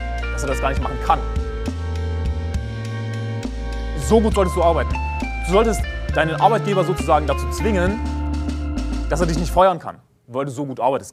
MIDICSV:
0, 0, Header, 1, 5, 480
1, 0, Start_track
1, 0, Key_signature, -1, "minor"
1, 0, Tempo, 590726
1, 624, Time_signature, 12, 3, 24, 8
1, 7802, End_track
2, 0, Start_track
2, 0, Title_t, "Lead electric guitar"
2, 0, Program_c, 0, 29
2, 0, Note_on_c, 0, 72, 82
2, 0, Note_on_c, 0, 77, 99
2, 147, Note_off_c, 0, 72, 0
2, 160, Note_off_c, 0, 77, 0
2, 184, Note_on_c, 0, 70, 78
2, 191, Note_on_c, 0, 74, 84
2, 389, Note_off_c, 0, 70, 0
2, 401, Note_off_c, 0, 74, 0
2, 417, Note_on_c, 0, 70, 77
2, 422, Note_on_c, 0, 74, 79
2, 626, Note_off_c, 0, 70, 0
2, 635, Note_off_c, 0, 74, 0
2, 672, Note_on_c, 0, 69, 85
2, 2056, Note_off_c, 0, 69, 0
2, 3541, Note_on_c, 0, 84, 86
2, 3989, Note_off_c, 0, 84, 0
2, 4022, Note_on_c, 0, 81, 76
2, 4237, Note_off_c, 0, 81, 0
2, 4252, Note_on_c, 0, 79, 87
2, 4472, Note_off_c, 0, 79, 0
2, 4496, Note_on_c, 0, 77, 95
2, 4713, Note_off_c, 0, 77, 0
2, 4744, Note_on_c, 0, 74, 88
2, 4958, Note_off_c, 0, 74, 0
2, 4986, Note_on_c, 0, 72, 82
2, 5199, Note_off_c, 0, 72, 0
2, 5214, Note_on_c, 0, 69, 85
2, 5432, Note_off_c, 0, 69, 0
2, 5464, Note_on_c, 0, 68, 85
2, 5677, Note_off_c, 0, 68, 0
2, 5683, Note_on_c, 0, 67, 93
2, 5906, Note_off_c, 0, 67, 0
2, 5943, Note_on_c, 0, 65, 80
2, 6157, Note_off_c, 0, 65, 0
2, 6175, Note_on_c, 0, 62, 96
2, 6393, Note_off_c, 0, 62, 0
2, 6403, Note_on_c, 0, 62, 92
2, 7324, Note_off_c, 0, 62, 0
2, 7802, End_track
3, 0, Start_track
3, 0, Title_t, "Tonewheel organ"
3, 0, Program_c, 1, 16
3, 0, Note_on_c, 1, 58, 62
3, 0, Note_on_c, 1, 62, 67
3, 0, Note_on_c, 1, 68, 63
3, 596, Note_off_c, 1, 58, 0
3, 598, Note_off_c, 1, 62, 0
3, 599, Note_off_c, 1, 68, 0
3, 620, Note_on_c, 1, 61, 66
3, 626, Note_on_c, 1, 58, 67
3, 628, Note_on_c, 1, 67, 61
3, 3474, Note_off_c, 1, 61, 0
3, 3476, Note_off_c, 1, 58, 0
3, 3478, Note_off_c, 1, 67, 0
3, 3516, Note_on_c, 1, 64, 74
3, 3521, Note_on_c, 1, 65, 63
3, 3522, Note_on_c, 1, 60, 71
3, 6360, Note_off_c, 1, 64, 0
3, 6363, Note_off_c, 1, 65, 0
3, 6364, Note_off_c, 1, 60, 0
3, 6391, Note_on_c, 1, 60, 66
3, 6394, Note_on_c, 1, 64, 69
3, 6395, Note_on_c, 1, 65, 68
3, 7802, Note_off_c, 1, 60, 0
3, 7802, Note_off_c, 1, 64, 0
3, 7802, Note_off_c, 1, 65, 0
3, 7802, End_track
4, 0, Start_track
4, 0, Title_t, "Sub bass"
4, 0, Program_c, 2, 38
4, 0, Note_on_c, 2, 34, 87
4, 353, Note_off_c, 2, 34, 0
4, 385, Note_on_c, 2, 34, 86
4, 606, Note_off_c, 2, 34, 0
4, 632, Note_on_c, 2, 33, 96
4, 1076, Note_off_c, 2, 33, 0
4, 1109, Note_on_c, 2, 33, 84
4, 1328, Note_off_c, 2, 33, 0
4, 1341, Note_on_c, 2, 40, 98
4, 2030, Note_off_c, 2, 40, 0
4, 2069, Note_on_c, 2, 45, 92
4, 2754, Note_off_c, 2, 45, 0
4, 2790, Note_on_c, 2, 33, 84
4, 3235, Note_off_c, 2, 33, 0
4, 3267, Note_on_c, 2, 37, 91
4, 3487, Note_off_c, 2, 37, 0
4, 3510, Note_on_c, 2, 38, 100
4, 3955, Note_off_c, 2, 38, 0
4, 3991, Note_on_c, 2, 38, 81
4, 4209, Note_off_c, 2, 38, 0
4, 4226, Note_on_c, 2, 33, 102
4, 4913, Note_off_c, 2, 33, 0
4, 4946, Note_on_c, 2, 50, 91
4, 5633, Note_off_c, 2, 50, 0
4, 5663, Note_on_c, 2, 38, 89
4, 6111, Note_off_c, 2, 38, 0
4, 6152, Note_on_c, 2, 38, 92
4, 6369, Note_off_c, 2, 38, 0
4, 6398, Note_on_c, 2, 38, 108
4, 6838, Note_off_c, 2, 38, 0
4, 6862, Note_on_c, 2, 38, 76
4, 7083, Note_off_c, 2, 38, 0
4, 7110, Note_on_c, 2, 33, 110
4, 7794, Note_off_c, 2, 33, 0
4, 7802, End_track
5, 0, Start_track
5, 0, Title_t, "Drums"
5, 147, Note_on_c, 9, 51, 58
5, 229, Note_off_c, 9, 51, 0
5, 385, Note_on_c, 9, 51, 64
5, 466, Note_off_c, 9, 51, 0
5, 623, Note_on_c, 9, 51, 70
5, 625, Note_on_c, 9, 36, 93
5, 704, Note_off_c, 9, 51, 0
5, 706, Note_off_c, 9, 36, 0
5, 867, Note_on_c, 9, 51, 54
5, 949, Note_off_c, 9, 51, 0
5, 1104, Note_on_c, 9, 36, 86
5, 1104, Note_on_c, 9, 51, 61
5, 1119, Note_on_c, 9, 38, 32
5, 1185, Note_off_c, 9, 36, 0
5, 1185, Note_off_c, 9, 51, 0
5, 1201, Note_off_c, 9, 38, 0
5, 1346, Note_on_c, 9, 51, 80
5, 1362, Note_on_c, 9, 38, 109
5, 1428, Note_off_c, 9, 51, 0
5, 1443, Note_off_c, 9, 38, 0
5, 1588, Note_on_c, 9, 51, 60
5, 1669, Note_off_c, 9, 51, 0
5, 1829, Note_on_c, 9, 36, 77
5, 1833, Note_on_c, 9, 51, 66
5, 1910, Note_off_c, 9, 36, 0
5, 1914, Note_off_c, 9, 51, 0
5, 2066, Note_on_c, 9, 36, 112
5, 2066, Note_on_c, 9, 51, 97
5, 2147, Note_off_c, 9, 51, 0
5, 2148, Note_off_c, 9, 36, 0
5, 2314, Note_on_c, 9, 51, 70
5, 2395, Note_off_c, 9, 51, 0
5, 2547, Note_on_c, 9, 51, 69
5, 2628, Note_off_c, 9, 51, 0
5, 2786, Note_on_c, 9, 51, 88
5, 2802, Note_on_c, 9, 38, 114
5, 2867, Note_off_c, 9, 51, 0
5, 2883, Note_off_c, 9, 38, 0
5, 3026, Note_on_c, 9, 51, 68
5, 3108, Note_off_c, 9, 51, 0
5, 3265, Note_on_c, 9, 51, 64
5, 3347, Note_off_c, 9, 51, 0
5, 3506, Note_on_c, 9, 36, 108
5, 3509, Note_on_c, 9, 51, 77
5, 3588, Note_off_c, 9, 36, 0
5, 3590, Note_off_c, 9, 51, 0
5, 3755, Note_on_c, 9, 51, 55
5, 3837, Note_off_c, 9, 51, 0
5, 3985, Note_on_c, 9, 36, 75
5, 3986, Note_on_c, 9, 51, 56
5, 4001, Note_on_c, 9, 38, 35
5, 4066, Note_off_c, 9, 36, 0
5, 4067, Note_off_c, 9, 51, 0
5, 4082, Note_off_c, 9, 38, 0
5, 4226, Note_on_c, 9, 51, 75
5, 4242, Note_on_c, 9, 38, 94
5, 4307, Note_off_c, 9, 51, 0
5, 4323, Note_off_c, 9, 38, 0
5, 4457, Note_on_c, 9, 51, 62
5, 4539, Note_off_c, 9, 51, 0
5, 4705, Note_on_c, 9, 36, 83
5, 4706, Note_on_c, 9, 51, 64
5, 4786, Note_off_c, 9, 36, 0
5, 4788, Note_off_c, 9, 51, 0
5, 4946, Note_on_c, 9, 36, 118
5, 4947, Note_on_c, 9, 51, 78
5, 5028, Note_off_c, 9, 36, 0
5, 5028, Note_off_c, 9, 51, 0
5, 5186, Note_on_c, 9, 51, 64
5, 5268, Note_off_c, 9, 51, 0
5, 5424, Note_on_c, 9, 51, 61
5, 5505, Note_off_c, 9, 51, 0
5, 5673, Note_on_c, 9, 51, 81
5, 5689, Note_on_c, 9, 38, 121
5, 5754, Note_off_c, 9, 51, 0
5, 5770, Note_off_c, 9, 38, 0
5, 5913, Note_on_c, 9, 51, 62
5, 5995, Note_off_c, 9, 51, 0
5, 6157, Note_on_c, 9, 51, 65
5, 6238, Note_off_c, 9, 51, 0
5, 6391, Note_on_c, 9, 36, 106
5, 6407, Note_on_c, 9, 38, 53
5, 6472, Note_off_c, 9, 36, 0
5, 6488, Note_off_c, 9, 38, 0
5, 6537, Note_on_c, 9, 38, 55
5, 6619, Note_off_c, 9, 38, 0
5, 6766, Note_on_c, 9, 38, 45
5, 6847, Note_off_c, 9, 38, 0
5, 6889, Note_on_c, 9, 38, 72
5, 6971, Note_off_c, 9, 38, 0
5, 7124, Note_on_c, 9, 38, 74
5, 7206, Note_off_c, 9, 38, 0
5, 7246, Note_on_c, 9, 38, 68
5, 7327, Note_off_c, 9, 38, 0
5, 7485, Note_on_c, 9, 38, 68
5, 7566, Note_off_c, 9, 38, 0
5, 7609, Note_on_c, 9, 38, 80
5, 7690, Note_off_c, 9, 38, 0
5, 7802, End_track
0, 0, End_of_file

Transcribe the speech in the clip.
Dass er das gar nicht machen kann. So gut solltest du arbeiten. Du solltest deinen Arbeitgeber sozusagen dazu zwingen, dass er dich nicht feuern kann, weil du so gut arbeitest.